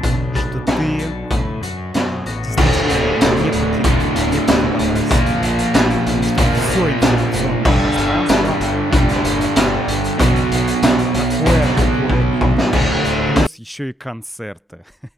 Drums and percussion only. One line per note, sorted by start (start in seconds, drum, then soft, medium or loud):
0.03 kick loud
0.03 closed hi-hat medium
0.35 kick medium
0.35 closed hi-hat medium
0.66 snare loud
0.66 closed hi-hat medium
0.99 closed hi-hat medium
1.30 kick loud
1.30 closed hi-hat medium
1.63 closed hi-hat medium
1.94 snare loud
1.94 closed hi-hat medium
2.26 closed hi-hat medium
2.57 kick loud
2.57 crash loud
2.89 closed hi-hat medium
3.21 snare loud
3.21 closed hi-hat loud
3.37 closed hi-hat medium
3.52 closed hi-hat medium
3.84 kick loud
3.84 closed hi-hat loud
4.00 closed hi-hat medium
4.16 closed hi-hat medium
4.32 closed hi-hat medium
4.47 snare loud
4.47 closed hi-hat loud
4.79 closed hi-hat medium
4.95 closed hi-hat soft
5.10 kick loud
5.10 closed hi-hat loud
5.26 closed hi-hat medium
5.42 closed hi-hat medium
5.58 closed hi-hat medium
5.74 snare loud
5.74 closed hi-hat loud
5.90 closed hi-hat medium
6.06 closed hi-hat medium
6.22 closed hi-hat medium
6.37 kick loud
6.37 closed hi-hat loud
6.54 snare soft
6.54 closed hi-hat soft
6.70 closed hi-hat medium
7.02 snare loud
7.02 closed hi-hat loud
7.18 closed hi-hat medium
7.33 closed hi-hat medium
7.65 kick loud
7.65 crash loud
7.97 closed hi-hat medium
8.29 snare loud
8.29 closed hi-hat loud
8.45 closed hi-hat medium
8.61 closed hi-hat medium
8.92 kick loud
8.92 closed hi-hat loud
9.09 snare soft
9.09 closed hi-hat medium
9.24 closed hi-hat medium
9.40 closed hi-hat soft
9.56 snare loud
9.56 closed hi-hat loud
9.88 closed hi-hat medium
10.04 closed hi-hat soft
10.20 kick loud
10.20 closed hi-hat loud
10.36 closed hi-hat medium
10.51 closed hi-hat medium
10.67 closed hi-hat medium
10.82 snare loud
10.82 closed hi-hat loud
10.99 closed hi-hat medium
11.14 closed hi-hat medium
11.30 closed hi-hat medium
11.46 kick loud
11.46 closed hi-hat loud
11.62 snare soft
11.62 closed hi-hat soft
11.77 kick medium
11.77 closed hi-hat medium
12.10 kick medium
12.41 kick loud
12.58 snare medium
12.73 kick loud
12.73 crash loud
13.04 closed hi-hat medium
13.36 kick loud
13.36 snare loud
13.36 closed hi-hat medium